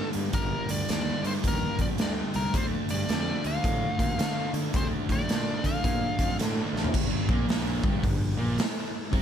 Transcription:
0.00 0.30 G2 medium
0.00 0.31 D3 medium
0.00 0.31 G3 medium
0.00 1.08 D4 medium
0.13 0.27 G2 medium
0.13 closed hi-hat medium
0.31 0.55 G1 medium
0.31 1.21 G2 medium
0.31 1.21 D3 medium
0.31 1.21 G3 medium
0.31 0.70 A#4 medium
0.31 kick loud
0.31 closed hi-hat medium
0.69 0.81 D2 medium
0.69 0.89 D5 medium
0.69 closed hi-hat medium
0.89 1.10 D#2 medium
0.89 1.26 D5 medium
0.89 snare medium
0.89 closed hi-hat medium
1.22 1.36 G2 medium
1.22 1.97 G2 medium
1.22 1.98 D3 medium
1.22 1.97 G3 medium
1.22 closed hi-hat medium
1.27 1.32 C5 medium
1.44 1.65 D#2 medium
1.44 1.79 A#4 medium
1.44 kick medium
1.44 closed hi-hat medium
1.79 1.91 A#1 medium
1.79 1.87 D5 medium
1.79 kick medium
1.79 closed hi-hat medium
1.98 2.21 D2 medium
1.98 2.53 G2 medium
1.98 2.53 D3 medium
1.98 2.54 G3 medium
1.98 2.11 D5 medium
1.98 snare loud
1.98 closed hi-hat medium
2.34 2.47 C2 medium
2.34 2.56 A#4 medium
2.34 closed hi-hat soft
2.54 2.75 D2 medium
2.54 3.45 D3 medium
2.54 3.43 A3 medium
2.54 3.42 D4 medium
2.54 2.64 C5 medium
2.54 kick loud
2.54 closed hi-hat medium
2.89 3.03 G2 medium
2.89 3.09 D5 medium
2.89 closed hi-hat medium
3.09 3.31 F2 medium
3.09 3.43 D5 loud
3.09 snare medium
3.09 closed hi-hat medium
3.43 3.57 D2 medium
3.43 4.16 D3 medium
3.43 4.17 A3 medium
3.43 4.19 D4 medium
3.43 4.52 F5 medium
3.43 closed hi-hat soft
3.64 3.85 A2 medium
3.64 kick medium
3.64 closed hi-hat medium
3.99 4.12 A#2 medium
3.99 kick medium
3.99 closed hi-hat medium
4.17 4.71 D3 medium
4.17 4.40 D3 medium
4.17 4.72 A3 medium
4.17 4.74 D4 medium
4.17 snare loud
4.17 closed hi-hat medium
4.53 4.66 D3 medium
4.53 closed hi-hat medium
4.72 4.95 D2 medium
4.72 5.61 D3 medium
4.72 5.62 A3 medium
4.72 5.62 D4 medium
4.72 kick loud
4.72 closed hi-hat medium
4.76 4.85 C5 medium
5.09 5.21 A2 medium
5.09 5.67 D5 medium
5.09 kick medium
5.09 closed hi-hat medium
5.29 5.51 A#2 medium
5.29 snare medium
5.29 closed hi-hat medium
5.64 5.76 D3 medium
5.64 6.38 D3 medium
5.64 6.39 A3 medium
5.64 6.38 D4 medium
5.64 6.36 F5 medium
5.64 kick medium
5.64 closed hi-hat medium
5.84 6.05 A#2 medium
5.84 kick medium
5.84 closed hi-hat medium
6.19 6.31 F2 medium
6.19 kick medium
6.19 closed hi-hat medium
6.39 6.60 A2 medium
6.39 6.93 D3 medium
6.39 6.94 A3 medium
6.39 6.94 D4 medium
6.39 snare medium
6.39 closed hi-hat medium
6.73 6.85 A1 medium
6.73 snare soft
6.84 floor tom medium
6.93 7.26 G1 medium
6.93 7.28 G2 medium
6.93 7.29 G3 loud
6.93 kick loud
6.93 crash loud
7.29 7.80 A#1 loud
7.29 7.83 A#2 medium
7.29 7.83 A#3 loud
7.29 kick loud
7.49 snare loud
7.49 open hi-hat medium
7.83 8.03 G1 loud
7.83 8.02 G2 medium
7.83 8.03 G3 loud
7.83 kick loud
8.03 8.36 G1 medium
8.03 8.32 G2 medium
8.03 kick medium
8.03 open hi-hat medium
8.37 8.57 A#1 medium
8.37 8.57 A#2 medium
8.37 8.58 A#3 medium
8.57 muted distorted electric guitar stroke medium
8.57 muted fingered electric bass stroke soft
8.57 snare loud
8.57 open hi-hat medium
9.11 9.21 C2 loud
9.11 9.21 C3 medium
9.11 9.21 C4 loud
9.11 kick loud
9.11 open hi-hat medium

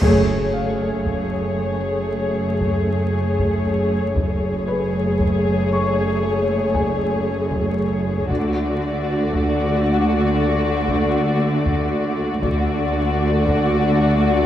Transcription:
0.01 4.12 F#1 medium
0.01 4.12 F#2 medium
0.01 4.12 A3 medium
0.01 4.12 G#4 medium
0.01 4.12 C#5 medium
0.01 taiko medium
0.01 impact soft
0.53 3.60 F5 soft
1.06 taiko medium
2.61 taiko medium
3.38 taiko medium
4.15 8.26 F#1 soft
4.15 8.26 F#2 soft
4.15 8.26 A3 soft
4.15 8.25 G#4 soft
4.15 8.26 C#5 soft
4.15 taiko medium
4.68 7.74 B4 soft
5.19 taiko medium
5.73 8.78 C#6 soft
6.74 9.81 G#5 soft
6.74 taiko medium
7.52 taiko medium
8.30 12.40 D2 soft
8.30 12.39 D3 soft
8.30 12.40 A3 medium
8.30 12.40 F#4 medium
8.30 12.40 D5 soft
8.30 taiko medium
9.33 taiko medium
10.88 taiko medium
11.66 taiko medium
12.43 14.45 D2 medium
12.43 14.45 D3 medium
12.43 14.45 A3 medium
12.43 14.45 F#4 medium
12.43 14.45 D5 medium
12.43 taiko medium
13.47 taiko medium

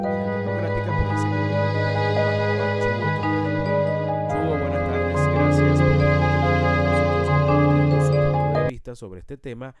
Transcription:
0.00 4.17 G#2 medium
0.00 4.04 G#4 medium
0.00 0.32 B4 medium
0.00 4.04 B4 medium
0.00 0.10 G5 medium
0.04 0.19 B4 soft
0.04 0.32 D#5 medium
0.25 2.37 D#4 medium
0.25 0.40 B4 soft
0.46 0.62 B4 soft
0.46 0.74 D5 medium
0.68 0.96 B4 medium
0.68 0.83 B4 medium
0.89 3.01 D#3 medium
0.89 1.04 B4 medium
0.89 1.17 B5 medium
1.10 1.38 D#4 medium
1.10 1.25 B4 medium
1.10 1.38 G#5 medium
1.31 3.43 D4 medium
1.31 1.47 B4 medium
1.52 3.64 G#3 medium
1.52 1.81 G#4 soft
1.52 1.68 B4 medium
1.52 1.81 D5 medium
1.74 1.89 B4 medium
1.74 2.02 D#5 medium
1.95 2.10 B4 medium
1.95 2.23 G#5 medium
2.16 2.31 B4 medium
2.16 2.45 B4 soft
2.16 2.45 D#5 medium
2.37 4.31 D#4 medium
2.37 2.53 B4 medium
2.59 2.74 B4 medium
2.59 2.87 D5 medium
2.80 2.95 B4 medium
2.80 3.08 B4 medium
3.02 4.31 D#3 medium
3.02 3.17 B4 medium
3.02 3.30 B5 medium
3.23 3.51 D#4 medium
3.23 3.38 B4 soft
3.23 3.51 G#5 medium
3.44 4.31 D4 medium
3.44 3.59 B4 soft
3.66 7.56 G#3 medium
3.66 3.93 G#4 medium
3.66 3.81 B4 soft
3.66 3.94 D5 medium
3.87 4.02 B4 soft
3.87 4.15 D#5 medium
4.08 4.36 G#5 medium
4.29 8.43 F2 medium
4.29 4.57 G#4 medium
4.29 4.45 G#4 soft
4.29 8.30 G#4 medium
4.29 8.30 C5 medium
4.29 4.57 F5 medium
4.51 6.62 D4 medium
4.51 4.66 G#4 soft
4.72 4.87 G#4 soft
4.72 5.00 D5 medium
4.94 5.21 G#4 medium
4.94 5.09 G#4 medium
5.14 7.27 D3 medium
5.14 5.30 G#4 medium
5.14 5.42 C6 medium
5.36 5.64 D4 medium
5.36 5.51 G#4 medium
5.36 5.64 G#5 medium
5.57 7.69 C4 medium
5.57 5.72 G#4 medium
5.78 7.90 F3 medium
5.78 6.06 G#4 medium
5.78 5.94 G#4 medium
5.78 6.06 C5 medium
6.00 6.15 G#4 medium
6.00 6.28 D5 medium
6.21 6.36 G#4 medium
6.21 6.49 G#5 medium
6.42 6.70 G#4 medium
6.42 6.58 G#4 medium
6.42 6.70 F5 medium
6.63 8.57 D4 medium
6.63 6.78 G#4 medium
6.84 7.00 G#4 medium
6.84 7.13 D5 medium
7.05 7.21 G#4 medium
7.05 7.34 G#4 medium
7.27 8.57 D3 medium
7.27 7.42 G#4 medium
7.27 7.55 C6 medium
7.48 7.76 D4 medium
7.48 7.64 G#4 medium
7.48 7.77 G#5 medium
7.70 8.57 C4 medium
7.70 7.85 G#4 medium
7.91 8.57 F3 medium
7.91 8.06 G#4 soft
7.91 8.19 G#4 medium
7.91 8.19 C5 medium
8.13 8.28 G#4 soft
8.13 8.40 D5 medium
8.34 8.62 G#5 medium
8.55 8.70 G#2 medium
8.55 8.70 G#4 medium
8.55 8.70 G#4 soft
8.55 8.70 B4 medium
8.55 8.70 D#5 medium

